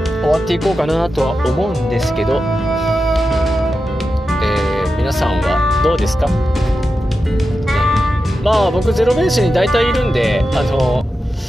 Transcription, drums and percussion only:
0.05 kick medium
0.05 closed hi-hat medium
0.34 closed hi-hat medium
0.61 snare medium
0.61 closed hi-hat medium
0.90 closed hi-hat soft
1.18 closed hi-hat medium
1.46 closed hi-hat soft
1.75 closed hi-hat soft
2.02 kick medium
2.02 closed hi-hat medium
2.31 high tom soft
2.59 high tom medium
2.88 mid tom medium
3.16 kick medium
3.16 snare medium
3.31 snare medium
3.45 snare medium
3.59 floor tom medium
3.73 floor tom medium
3.87 floor tom medium
4.00 kick loud
4.00 closed hi-hat medium
4.00 high conga medium
4.29 closed hi-hat medium
4.29 low conga medium
4.56 snare medium
4.56 closed hi-hat medium
4.85 closed hi-hat soft
5.00 high conga medium
5.14 closed hi-hat medium
5.28 low conga medium
5.42 closed hi-hat soft
5.42 low conga soft
5.57 low conga soft
5.71 snare soft
5.71 closed hi-hat soft
5.99 kick medium
5.99 closed hi-hat medium
5.99 high conga medium
6.27 closed hi-hat soft
6.27 low conga medium
6.55 snare medium
6.55 closed hi-hat medium
6.83 kick medium
6.83 closed hi-hat soft
6.97 high conga medium
7.11 kick medium
7.11 closed hi-hat medium
7.26 low conga medium
7.40 kick medium
7.40 snare soft
7.40 closed hi-hat soft
7.40 low conga soft
7.54 low conga soft
7.68 snare soft
7.68 closed hi-hat medium
7.96 kick loud
7.96 closed hi-hat medium
7.96 high conga medium
8.25 snare soft
8.25 closed hi-hat medium
8.25 low conga medium
8.53 snare medium
8.53 closed hi-hat medium
8.82 closed hi-hat medium
8.96 high conga medium
9.10 closed hi-hat medium
9.24 low conga medium
9.38 closed hi-hat medium
9.38 low conga soft
9.53 low conga soft
9.67 closed hi-hat soft
9.95 kick loud
9.95 closed hi-hat medium
9.95 high conga medium
9.95 low conga soft
10.23 closed hi-hat medium
10.23 low conga medium
10.52 snare medium
10.52 closed hi-hat medium
10.52 low conga soft
10.80 kick medium
10.80 snare soft
10.80 closed hi-hat soft
10.95 high conga medium
10.95 low conga soft

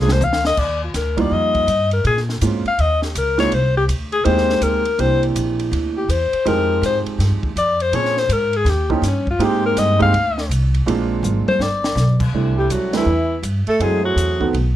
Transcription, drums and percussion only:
0.09 snare medium
0.21 hi-hat pedal medium
0.21 mid tom medium
0.33 snare medium
0.45 snare medium
0.57 kick medium
0.57 crash medium
0.94 snare soft
0.94 hi-hat pedal medium
0.94 ride medium
1.18 kick soft
1.18 ride medium
1.55 kick soft
1.55 ride soft
1.68 hi-hat pedal medium
1.68 ride medium
1.91 ride soft
2.05 ride medium
2.17 snare soft
2.29 snare soft
2.41 hi-hat pedal medium
2.41 ride medium
2.66 ride soft
2.79 ride medium
3.02 snare soft
3.15 hi-hat pedal medium
3.15 ride medium
3.39 snare soft
3.39 ride soft
3.52 ride medium
3.89 hi-hat pedal soft
3.89 ride medium
4.12 ride soft
4.25 ride medium
4.38 snare soft
4.50 snare soft
4.62 hi-hat pedal soft
4.62 ride medium
4.85 ride soft
4.99 ride medium
5.23 ride soft
5.36 hi-hat pedal medium
5.36 ride medium
5.60 ride soft
5.73 ride medium
6.10 hi-hat pedal soft
6.10 ride medium
6.33 ride soft
6.46 ride medium
6.83 hi-hat pedal medium
6.83 ride medium
7.06 ride soft
7.20 snare soft
7.20 ride medium
7.43 kick medium
7.57 hi-hat pedal soft
7.57 ride medium
7.80 ride soft
7.93 ride medium
8.05 snare soft
8.17 snare soft
8.30 hi-hat pedal soft
8.30 ride medium
8.53 ride soft
8.66 snare soft
8.66 ride medium
8.90 kick medium
9.03 snare soft
9.03 hi-hat pedal medium
9.03 ride medium
9.27 kick medium
9.40 ride medium
9.77 snare soft
9.77 hi-hat pedal medium
9.77 ride medium
10.00 kick medium
10.00 ride soft
10.14 ride medium
10.38 snare medium
10.51 hi-hat pedal medium
10.51 ride medium
10.74 ride soft
10.88 ride medium
11.24 hi-hat pedal medium
11.24 high tom medium
11.48 high tom medium
11.61 snare medium
11.84 snare medium
11.97 snare medium
11.97 hi-hat pedal medium
12.20 kick medium
12.20 crash medium
12.70 hi-hat pedal medium
12.70 ride medium
12.93 snare medium
12.93 ride medium
13.43 hi-hat pedal medium
13.43 ride medium
13.67 ride soft
13.80 ride medium
14.18 hi-hat pedal medium
14.18 ride medium
14.41 kick soft
14.54 ride medium

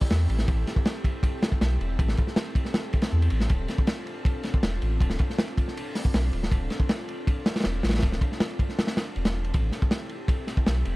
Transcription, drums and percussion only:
0.01 kick medium
0.10 snare loud
0.10 ride medium
0.19 ride soft
0.30 ride medium
0.38 snare medium
0.48 kick loud
0.48 ride medium
0.67 snare soft
0.67 ride medium
0.76 kick medium
0.85 snare loud
0.85 ride medium
1.04 kick medium
1.04 ride medium
1.23 kick loud
1.23 ride loud
1.43 snare loud
1.43 ride medium
1.52 kick medium
1.61 snare loud
1.61 ride medium
1.81 ride medium
1.99 kick loud
1.99 ride medium
2.08 snare medium
2.17 kick loud
2.17 ride medium
2.27 snare soft
2.36 snare loud
2.36 ride medium
2.46 ride soft
2.55 kick medium
2.55 ride medium
2.65 snare soft
2.74 snare loud
2.74 ride medium
2.84 ride soft
2.93 kick medium
2.93 ride medium
3.02 snare medium
3.02 ride medium
3.13 ride soft
3.22 ride medium
3.30 ride medium
3.40 snare medium
3.49 kick loud
3.49 ride medium
3.68 snare soft
3.68 ride medium
3.78 kick medium
3.87 snare loud
3.87 ride loud
4.07 ride medium
4.25 kick loud
4.25 ride medium
4.43 snare soft
4.43 ride medium
4.54 kick loud
4.63 snare loud
4.63 ride medium
4.82 ride medium
5.00 kick loud
5.00 ride medium
5.10 snare medium
5.19 kick loud
5.19 ride medium
5.30 snare soft
5.38 snare loud
5.38 ride medium
5.48 ride soft
5.57 kick medium
5.57 ride medium
5.68 snare soft
5.77 ride loud
5.95 snare soft
5.95 open hi-hat medium
6.05 kick loud
6.14 snare loud
6.14 ride medium
6.24 ride soft
6.33 ride medium
6.43 snare medium
6.52 kick loud
6.52 ride medium
6.70 snare soft
6.70 ride medium
6.80 kick medium
6.89 snare loud
6.89 ride medium
7.08 ride medium
7.27 kick loud
7.27 ride medium
7.46 snare loud
7.46 ride medium
7.56 snare medium
7.56 ride medium
7.60 snare medium
7.60 ride medium
7.64 snare loud
7.64 ride medium
7.83 snare medium
7.83 ride medium
7.89 snare medium
7.89 ride medium
7.93 snare medium
7.93 ride medium
7.98 snare medium
7.98 ride medium
8.03 kick loud
8.03 ride medium
8.12 snare medium
8.21 kick loud
8.21 ride medium
8.32 snare soft
8.40 snare loud
8.40 ride medium
8.50 ride soft
8.59 kick medium
8.59 ride medium
8.69 snare soft
8.79 snare loud
8.79 ride medium
8.87 snare loud
8.87 ride medium
8.97 snare loud
8.97 ride medium
9.16 ride medium
9.25 snare loud
9.25 ride medium
9.44 ride medium
9.54 kick loud
9.54 ride medium
9.72 snare soft
9.72 ride medium
9.82 kick loud
9.91 snare loud
9.91 ride medium
10.09 ride medium
10.28 kick loud
10.28 ride medium
10.47 snare soft
10.47 ride medium
10.57 kick medium
10.66 snare loud
10.66 ride loud
10.85 ride medium

